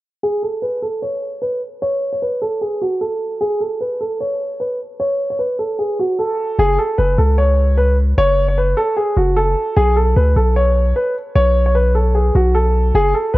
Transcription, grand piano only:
0.23 0.41 G#4 loud
0.43 0.60 A4 medium
0.62 0.80 B4 medium
0.82 1.00 A4 medium
1.02 1.40 C#5 medium
1.42 1.59 B4 medium
1.82 2.11 C#5 loud
2.12 2.21 C#5 medium
2.22 2.39 B4 medium
2.41 2.59 A4 medium
2.61 2.79 G#4 medium
2.81 2.99 F#4 medium
3.01 3.38 A4 medium
3.41 3.58 G#4 loud
3.60 3.78 A4 medium
3.80 3.98 B4 medium
4.00 4.18 A4 medium
4.20 4.58 C#5 medium
4.60 4.77 B4 medium
5.00 5.28 C#5 loud
5.30 5.38 C#5 medium
5.39 5.57 B4 medium
5.59 5.77 A4 medium
5.79 5.96 G#4 medium
5.99 6.17 F#4 medium
6.19 6.56 A4 medium
6.59 6.76 G#4 loud
6.78 6.96 A4 medium
6.98 7.16 B4 medium
7.18 7.36 A4 medium
7.38 7.75 C#5 medium
7.77 7.95 B4 medium
8.18 8.46 C#5 loud
8.48 8.56 C#5 medium
8.58 8.75 B4 medium
8.77 8.95 A4 medium
8.97 9.14 G#4 medium
9.17 9.34 F#4 medium
9.37 9.74 A4 medium
9.76 9.94 G#4 loud
9.96 10.14 A4 medium
10.16 10.34 B4 medium
10.36 10.54 A4 medium
10.56 10.93 C#5 medium
10.96 11.13 B4 medium
11.36 11.64 C#5 loud
11.66 11.74 C#5 medium
11.75 11.92 B4 medium
11.95 12.12 A4 medium
12.15 12.32 G#4 medium
12.35 12.53 F#4 medium
12.55 12.92 A4 medium
12.95 13.12 G#4 loud
13.14 13.32 A4 medium
13.34 13.38 B4 medium

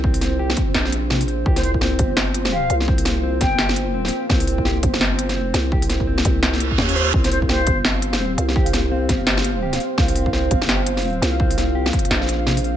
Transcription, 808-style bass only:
0.00 0.56 C2 loud
0.75 1.45 A#1 loud
1.46 1.98 C2 loud
1.99 2.69 G1 loud
2.70 3.40 C2 medium
3.41 4.11 G1 medium
4.30 4.82 C2 loud
4.83 5.32 G1 medium
5.32 5.53 F#1 medium
5.54 6.24 C2 loud
6.25 6.77 C2 medium
6.78 7.13 D#2 medium
7.14 7.66 C2 loud
7.67 8.37 G1 loud
8.38 9.08 C2 loud
9.09 9.79 G1 medium
9.98 10.50 C2 loud
10.51 11.21 G1 loud
11.22 11.92 C2 loud
12.11 12.76 A#1 medium

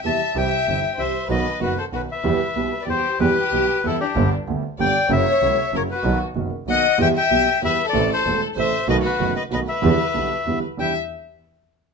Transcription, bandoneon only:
0.06 0.37 A5 loud
0.37 1.01 G5 loud
0.99 1.28 E5 loud
1.31 1.60 D#5 medium
1.62 1.78 B4 medium
1.78 1.85 C5 medium
1.95 2.02 B4 medium
2.12 2.85 E5 medium
2.82 2.88 D5 medium
2.89 3.19 C5 loud
3.21 3.86 B4 loud
3.86 4.00 A4 medium
4.00 4.30 G4 medium
4.80 5.12 G5 loud
5.12 5.76 E5 loud
5.77 5.83 C#5 medium
5.91 6.19 B4 medium
6.70 6.98 F#5 loud
7.02 7.08 G5 loud
7.17 7.61 G5 loud
7.65 7.86 E5 loud
7.89 8.10 D5 loud
8.13 8.41 C5 loud
8.60 8.88 E5 loud
8.90 8.97 D#5 loud
9.06 9.34 B4 loud
9.36 9.43 D#5 medium
9.54 9.61 D#5 medium
9.68 10.59 E5 loud
10.79 10.94 G5 medium

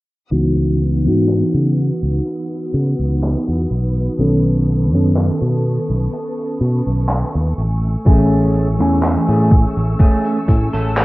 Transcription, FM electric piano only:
0.31 1.00 E3 medium
0.31 1.00 B3 medium
0.31 1.00 D#4 medium
0.31 1.00 F#4 medium
1.05 4.13 E3 medium
1.05 4.14 B3 medium
1.05 4.14 D#4 medium
1.05 4.14 F#4 medium
4.18 4.87 D#3 medium
4.18 4.87 B3 medium
4.18 4.87 C#4 medium
4.18 4.88 A4 medium
4.92 7.55 D#3 medium
4.92 7.55 B3 medium
4.92 7.56 C#4 medium
4.92 7.56 A4 medium
8.05 8.74 E3 medium
8.05 8.74 A3 medium
8.05 8.74 C#4 medium
8.05 8.74 G#4 medium
8.79 11.05 E3 medium
8.79 11.05 A3 medium
8.79 11.05 C#4 medium
8.79 11.05 G#5 medium

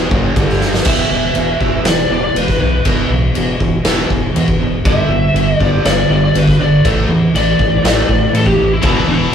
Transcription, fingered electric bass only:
0.11 0.34 F#1 loud
0.36 0.83 G1 medium
0.86 1.04 E1 medium
1.10 1.29 E1 medium
1.35 1.54 E1 medium
1.61 1.79 E1 medium
1.85 2.04 E1 medium
2.10 2.28 E1 loud
2.35 2.53 E1 medium
2.60 2.79 B1 medium
2.85 3.04 E1 medium
3.10 3.29 B1 medium
3.37 3.55 E1 medium
3.60 3.79 E1 medium
3.85 4.03 E1 medium
4.10 4.28 E1 medium
4.36 4.54 E2 medium
4.61 4.79 E1 medium
4.85 5.03 G1 medium
5.08 5.27 G1 medium
5.34 5.53 G1 medium
5.60 5.79 G1 medium
5.84 6.03 G1 medium
6.10 6.28 G1 medium
6.35 6.53 G1 medium
6.59 6.78 G1 medium
6.85 7.03 A1 medium
7.09 7.28 E2 medium
7.34 7.53 A1 medium
7.59 7.77 A1 medium
7.84 8.02 A1 medium
8.09 8.27 A1 medium
8.33 8.52 A2 medium
8.58 8.77 A1 medium
8.83 9.02 E1 medium
9.08 9.27 E1 medium

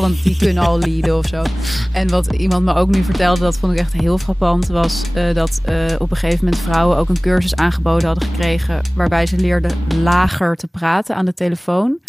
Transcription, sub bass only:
0.00 0.60 D2 medium
0.61 1.44 A#1 loud
1.46 2.29 A#1 medium
3.15 3.98 F1 medium
3.99 4.82 F1 loud
4.84 5.67 F1 loud
5.68 6.51 F1 loud
6.53 7.36 F1 loud
7.37 8.20 C2 loud
8.22 9.05 C2 loud
9.91 10.29 C2 loud

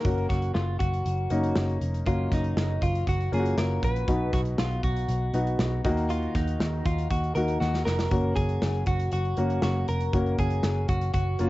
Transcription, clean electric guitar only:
0.00 0.26 A#4 loud
0.29 0.53 F#4 medium
0.54 0.79 F4 medium
0.79 1.77 F#4 medium
2.07 2.33 F4 medium
2.34 2.85 D#4 medium
2.83 3.08 F4 medium
3.09 3.34 F#4 medium
3.34 3.58 G#4 medium
3.58 3.84 A#4 medium
3.84 4.33 B4 loud
4.34 4.40 F#4 medium
4.60 4.84 F4 medium
4.84 5.81 F#4 medium
6.10 6.33 F4 medium
6.35 6.87 D#4 medium
6.86 7.10 F4 medium
7.11 7.35 F#4 medium
7.35 7.59 A#4 medium
7.60 7.85 F#4 medium
7.85 8.35 A#4 medium
8.36 8.83 G#4 medium
8.87 9.11 F#4 medium
9.13 9.62 F#4 medium
9.63 9.88 F#4 medium
9.88 10.35 A#4 medium
10.39 10.86 G#4 medium
10.89 11.12 F#4 medium
11.14 11.49 F#4 medium

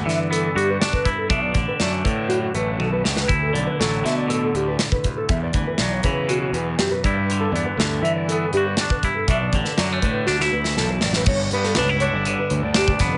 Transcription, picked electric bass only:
0.06 0.47 E3 medium
0.55 0.76 G2 medium
1.29 1.51 B1 medium
1.55 1.66 A1 medium
1.80 2.01 F#2 medium
2.04 2.46 A2 medium
2.54 2.78 A1 medium
2.80 3.03 B1 medium
3.05 3.28 C#2 medium
3.28 3.50 D2 medium
3.54 3.65 B1 loud
3.80 4.01 A1 medium
4.04 4.46 B2 medium
4.54 4.75 D2 medium
5.29 5.50 E2 loud
5.54 5.65 D2 medium
5.79 6.00 B1 medium
6.04 6.45 C#3 medium
6.52 6.74 E2 medium
7.04 7.45 G2 medium
7.52 7.63 E2 loud
7.77 7.98 D2 medium
8.02 8.44 E3 medium
8.53 8.74 G2 medium
9.28 9.49 B1 medium
9.52 9.63 A1 medium
9.78 9.99 F#2 medium
10.02 10.23 A2 medium
10.28 10.48 D2 medium
10.52 10.73 D2 medium
10.76 10.99 B1 medium
11.02 11.25 A1 medium
11.26 11.47 G1 loud
11.52 11.78 G2 medium
11.77 12.07 C#2 loud
12.14 12.34 G1 medium
12.51 12.61 D2 medium
12.63 12.94 D2 medium
13.00 13.17 F1 medium

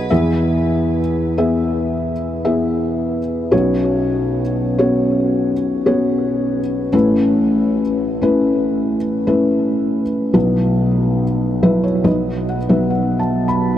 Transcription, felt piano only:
0.00 0.13 F#4 soft
0.00 0.13 B4 medium
0.00 0.13 D#5 medium
0.10 3.49 E2 medium
0.10 3.49 E3 medium
0.10 1.00 B3 medium
0.10 1.00 E4 medium
0.10 1.00 G#4 medium
0.10 1.00 E5 medium
1.38 2.13 B3 medium
1.38 2.12 E4 medium
1.38 2.12 G#4 medium
1.38 2.13 E5 medium
2.45 3.19 B3 medium
2.45 3.19 E4 medium
2.45 3.19 G#4 medium
2.45 3.19 E5 medium
3.51 6.89 B1 medium
3.51 6.89 B2 medium
3.51 4.40 B3 medium
3.51 4.40 C#4 medium
3.51 4.40 F#4 medium
3.51 4.41 C#5 medium
4.78 5.53 B3 medium
4.78 5.53 C#4 medium
4.78 5.53 F#4 medium
4.78 5.53 C#5 medium
5.86 6.60 B3 medium
5.86 6.60 C#4 medium
5.86 6.60 F#4 medium
5.86 6.60 C#5 medium
6.93 10.30 A1 medium
6.93 10.31 A2 medium
6.93 7.81 A3 medium
6.93 7.81 C#4 medium
6.93 7.81 E4 medium
6.93 7.82 B4 medium
8.22 8.96 A3 medium
8.22 8.95 C#4 medium
8.22 8.96 E4 medium
8.22 8.96 B4 medium
9.27 10.01 A3 medium
9.27 10.01 C#4 medium
9.27 10.01 E4 medium
9.27 10.01 B4 medium
10.33 12.02 B1 medium
10.33 12.02 B2 medium
10.33 11.23 F#3 medium
10.33 11.23 B3 medium
10.33 11.23 E4 medium
10.33 11.23 B4 medium
11.63 12.03 F#3 medium
11.63 12.03 B3 medium
11.63 12.06 E4 medium
11.63 12.03 B4 medium
11.63 11.83 E5 soft
11.84 12.04 C#5 soft
12.04 13.74 B1 medium
12.04 13.74 B2 medium
12.04 12.57 F#3 medium
12.04 12.57 B3 medium
12.04 12.57 D#4 medium
12.04 12.57 B4 medium
12.04 12.45 D#5 soft
12.49 12.69 F#5 soft
12.69 13.45 F#3 medium
12.69 13.45 B3 medium
12.69 13.45 D#4 medium
12.69 13.45 B4 medium
12.69 12.91 E5 soft
12.90 13.18 F#5 soft
13.19 13.47 A5 soft
13.48 13.76 B5 soft

